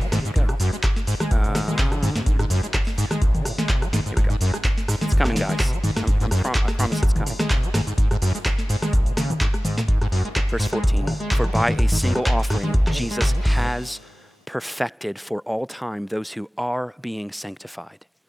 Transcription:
0.01 G#3, closed hi-hat, shaker
0.12 G#2, cross-stick, snare, open hi-hat, mid tom, shaker
0.25 G#2, closed hi-hat, shaker
0.36 G#2, kick, closed hi-hat, shaker
0.49 D#3, cross-stick, closed hi-hat, shaker
0.60 F#2, open hi-hat, shaker
0.73 G#3, closed hi-hat, shaker
0.83 G#1, kick, cross-stick, clap, closed hi-hat, shaker
0.96 snare, closed hi-hat, shaker
1.07 G#2, open hi-hat, shaker
1.20 G#3, cross-stick, snare, closed hi-hat, mid tom, shaker
1.31 G#1, kick, closed hi-hat, shaker
1.44 D#3, closed hi-hat, shaker
1.55 G#2, cross-stick, snare, open hi-hat, mid tom, shaker
1.68 G#3, closed hi-hat, mid tom, shaker
1.79 B2, kick, clap, closed hi-hat, shaker
1.92 G#3, cross-stick, closed hi-hat, shaker
2.03 G#2, open hi-hat, mid tom, shaker
2.16 G#2, snare, closed hi-hat, shaker
2.26 G#2, kick, closed hi-hat, shaker
2.39 G#2, cross-stick, closed hi-hat, shaker
2.50 F#2, open hi-hat, shaker
2.63 G#3, closed hi-hat, shaker
2.74 G#1, kick, cross-stick, clap, closed hi-hat, shaker
2.87 snare, closed hi-hat, shaker
2.98 G#2, open hi-hat, shaker
3.11 G#3, cross-stick, snare, closed hi-hat, mid tom, shaker
3.22 G#1, kick, closed hi-hat, shaker
3.35 D#3, closed hi-hat, mid tom, shaker
3.45 G#2, cross-stick, open hi-hat, shaker
3.58 G#3, snare, closed hi-hat, mid tom, shaker
3.69 B2, kick, clap, closed hi-hat, shaker
3.82 G#3, cross-stick, closed hi-hat, shaker
3.93 G#2, snare, open hi-hat, mid tom, shaker
4.06 G#2, closed hi-hat, shaker
4.17 G#2, kick, cross-stick, closed hi-hat, shaker
4.30 G#2, closed hi-hat, shaker
4.41 F#2, open hi-hat, shaker
4.54 G#3, cross-stick, closed hi-hat, shaker
4.64 G#1, kick, clap, closed hi-hat, shaker
4.78 snare, closed hi-hat, shaker
4.88 G#2, cross-stick, open hi-hat, shaker
5.01 G#3, snare, closed hi-hat, mid tom, shaker
5.12 G#1, kick, closed hi-hat, shaker
5.25 D#3, cross-stick, snare, clap, closed hi-hat, shaker
5.36 G#2, snare, open hi-hat, mid tom, shaker
5.49 G#3, closed hi-hat, mid tom, shaker
5.60 B2, kick, cross-stick, clap, closed hi-hat, shaker
5.73 G#3, closed hi-hat, shaker
5.84 G#2, open hi-hat, mid tom, shaker
5.97 G#2, cross-stick, snare, closed hi-hat, shaker
6.07 G#2, kick, closed hi-hat, shaker
6.20 G#2, closed hi-hat, shaker
6.31 F#2, cross-stick, open hi-hat, shaker
6.44 G#3, closed hi-hat, shaker
6.55 G#1, kick, clap, closed hi-hat, shaker
6.68 cross-stick, snare, closed hi-hat, shaker
6.79 G#2, open hi-hat, shaker
6.92 G#3, snare, closed hi-hat, mid tom, shaker
7.03 G#1, kick, cross-stick, closed hi-hat, shaker
7.16 D#3, closed hi-hat, mid tom, shaker
7.26 G#2, open hi-hat, shaker
7.39 G#3, cross-stick, snare, closed hi-hat, mid tom, shaker
7.50 B2, kick, clap, closed hi-hat, shaker
7.63 G#3, closed hi-hat, shaker
7.74 G#2, cross-stick, snare, open hi-hat, mid tom, shaker
7.87 G#2, closed hi-hat, shaker
7.98 G#2, kick, closed hi-hat, shaker
8.11 G#2, cross-stick, closed hi-hat, shaker
8.22 F#2, open hi-hat, shaker
8.35 G#3, closed hi-hat, shaker
8.45 G#1, kick, cross-stick, clap, closed hi-hat, shaker
8.59 snare, closed hi-hat, shaker
8.69 G#2, open hi-hat, shaker
8.82 G#3, cross-stick, snare, closed hi-hat, mid tom, shaker
8.93 G#1, kick, closed hi-hat, shaker
9.06 D#3, closed hi-hat, shaker
9.17 C#3, cross-stick, snare, open hi-hat, mid tom, shaker
9.30 G#2, closed hi-hat, mid tom, shaker
9.41 G#2, kick, clap, closed hi-hat, shaker
9.54 cross-stick, closed hi-hat, high tom, shaker
9.64 G#2, open hi-hat, mid tom, shaker
9.77 C#3, snare, closed hi-hat, mid tom, shaker
9.88 G#2, kick, closed hi-hat
10.01 G#2, cross-stick, closed hi-hat
10.12 F#2, open hi-hat
10.25 G#3, closed hi-hat
10.36 G#1, kick, cross-stick, clap, closed hi-hat
10.49 closed hi-hat
10.60 G#2, open hi-hat
10.73 G#3, cross-stick, closed hi-hat
10.83 G#1, kick, closed hi-hat
10.96 D#3, closed hi-hat
11.07 G#2, cross-stick, open hi-hat, mid tom
11.20 G#3, closed hi-hat
11.31 B2, kick, clap, closed hi-hat
11.44 G#3, cross-stick, closed hi-hat
11.55 G#2, open hi-hat, mid tom
11.68 G#2, closed hi-hat, mid tom
11.78 G#2, kick, cross-stick, closed hi-hat
11.91 G#2, closed hi-hat, mid tom
12.02 F#2, open hi-hat
12.15 G#3, cross-stick, closed hi-hat
12.26 G#1, kick, clap, closed hi-hat
12.39 closed hi-hat
12.50 G#2, cross-stick, open hi-hat
12.63 G#3, closed hi-hat, mid tom
12.74 G#1, kick, closed hi-hat
12.87 D#3, cross-stick, clap, closed hi-hat, mid tom
12.98 G#2, open hi-hat
13.11 G#3, closed hi-hat
13.21 B2, kick, cross-stick, clap, closed hi-hat
13.34 G#3, closed hi-hat
13.45 G#2, kick, crash

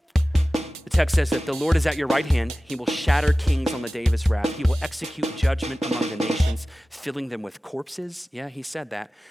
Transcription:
0.16 kick, closed hi-hat
0.34 kick, snare, closed hi-hat
0.54 snare, closed hi-hat
0.75 closed hi-hat
0.94 kick, closed hi-hat
1.14 kick, closed hi-hat
1.32 snare, closed hi-hat
1.52 open hi-hat
1.72 kick, closed hi-hat
1.91 closed hi-hat
2.10 snare, closed hi-hat
2.30 kick, closed hi-hat
2.50 closed hi-hat
2.70 closed hi-hat
2.88 snare, closed hi-hat
3.08 kick, open hi-hat
3.27 kick, closed hi-hat
3.47 kick, snare, closed hi-hat
3.66 snare, closed hi-hat
3.87 closed hi-hat
4.06 kick, closed hi-hat
4.25 kick, closed hi-hat
4.44 snare, closed hi-hat
4.65 kick, open hi-hat
4.84 closed hi-hat
5.03 snare, closed hi-hat
5.23 snare, closed hi-hat
5.43 kick, closed hi-hat
5.62 snare
5.82 snare
5.91 snare
6.01 snare
6.20 snare
6.30 snare
6.40 kick, crash

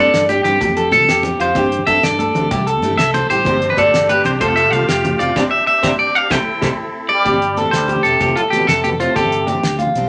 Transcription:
Already playing: A4 D5
0.00 G2
0.05 low conga
0.14 G2, snare, closed hi-hat
0.21 low conga
0.29 G4, closed hi-hat, high conga
0.44 G2 G3 C4 D4 G4, closed hi-hat, low conga
0.53 low conga
0.61 F2 A3 C4 G4, muted clean electric guitar stroke, muted steel-string acoustic guitar stroke, kick, closed hi-hat, high conga
0.69 low conga
0.76 A4, closed hi-hat, low conga
0.92 C2 F3 A3 C4 A4, closed hi-hat, high conga
0.96 G4, low conga
1.08 F2 G4, snare, closed hi-hat
1.23 closed hi-hat, high conga, low conga
1.31 low conga
1.39 F2 F3 A3 F4 G4 C5, closed hi-hat, low conga
1.55 G2 C4 D4 G4, kick, closed hi-hat, high conga, low conga
1.71 closed hi-hat, low conga
1.79 low conga
1.87 G2 C4 D4 G4 A4 E5, kick, closed hi-hat, high conga
1.95 low conga
2.03 G2 D5, snare, closed hi-hat
2.10 low conga
2.19 A4, closed hi-hat, high conga
2.34 D2 C4 D4 G4, closed hi-hat, low conga
2.44 low conga
2.51 C2 G3 A3 E4 G4, muted steel-string acoustic guitar stroke, kick, closed hi-hat, high conga
2.59 low conga
2.67 A4, closed hi-hat, low conga
2.82 G2 G3 A3 E4 G4, closed hi-hat, high conga
2.91 low conga
2.98 C2 A4 E5, snare, closed hi-hat
3.14 C5, closed hi-hat, high conga, low conga
3.22 low conga
3.30 A1 G3 A3 E4 G4 C5, closed hi-hat, low conga
3.45 G1 C4 D4 G4 C5, kick, closed hi-hat, high conga, low conga
3.61 closed hi-hat, low conga
3.69 B4, low conga
3.77 G1 C4 D4 G4 A4 D5, kick, closed hi-hat, high conga
3.86 low conga
3.93 G1, snare, closed hi-hat
4.01 low conga
4.09 G4 B4, closed hi-hat, high conga
4.24 C2 C4 D4 G4 C5, closed hi-hat, low conga
4.34 low conga
4.41 F1 F3 A3 C4 F4 A4 C5, muted steel-string acoustic guitar stroke, kick, closed hi-hat, high conga
4.56 A4 E5, closed hi-hat, low conga
4.71 C2 F3 A3 C4 G4 F5, closed hi-hat, high conga
4.81 low conga
4.88 F1 G4, snare, closed hi-hat
5.05 closed hi-hat, high conga, low conga
5.13 low conga
5.19 F1 F3 A3 C4 F4 G4 D5, closed hi-hat, low conga
5.36 G1 C4 D4 G4 C5, kick, snare, high conga
5.51 E5
5.67 E5
5.83 G1 C4 D4 G4 C5, kick, snare, high conga
5.99 D5
6.15 F5
6.30 C2 A3 C4 E4 G4 A4 C5 G5, kick, snare, high conga
6.61 C2 A3 C4 E4 G4 A4 C5, kick, snare, high conga
7.09 G3 D5
7.25 G1 C4 D4 G4, kick, closed hi-hat, high conga
7.34 low conga
7.42 closed hi-hat
7.57 C4 D4 G4 A4, closed hi-hat, high conga
7.65 low conga
7.71 D2 G3 C5, snare, closed hi-hat
7.88 G4, closed hi-hat, high conga
7.96 low conga
8.03 E1 C3 C4 D4 G4 A4, closed hi-hat, low conga
8.20 F1 F3 A3 C4 G4, kick, closed hi-hat, high conga
8.29 low conga
8.36 A2 F4 A4, closed hi-hat
8.50 B2 F3 A3 C4 G4, snare, closed hi-hat, high conga, low conga
8.61 low conga
8.67 F1 C3 A4, kick, snare, closed hi-hat
8.84 B2 G4, closed hi-hat, high conga, low conga
8.93 low conga
9.00 A2 F3 A3 C4 F4 G4 C5, closed hi-hat
9.16 G1 C3 G3 C4 D4 G4 A4, kick, closed hi-hat, high conga
9.24 low conga
9.32 closed hi-hat
9.47 G3 C4 D4 G4, closed hi-hat, high conga
9.55 low conga
9.63 D2, snare, closed hi-hat, low conga
9.79 F4, closed hi-hat, high conga
9.87 low conga
9.95 B1 G3 C4 D4 G4, closed hi-hat, low conga

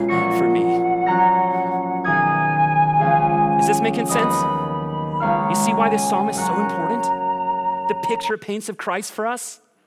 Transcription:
Already playing: B1 G#3 B3 C#4 F4 B5 G#6 B6
0.08 A#1 F#5 C#6 A#6 C#7
1.06 F#3 C#4 F#4 A#5 F#6 A#6
2.04 B1 D#3 D#4 G#4 G#5 D#6 G#6
2.99 C#2 F3 C#4 G#4 F5 G#5
4.09 D#2 F#3 B3 B4 D#5 B5 D#6
4.67 B5
5.20 C#2 G#3 C#4 B4 F5 A#5 C#6 F6
5.79 G#5
6.35 F#2 F#3 C#4 A#4 F#6
6.39 F#5 A#5 C#6

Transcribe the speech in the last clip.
for me. Is this making sense? You see why this psalm is so important? The picture it paints of Christ for us?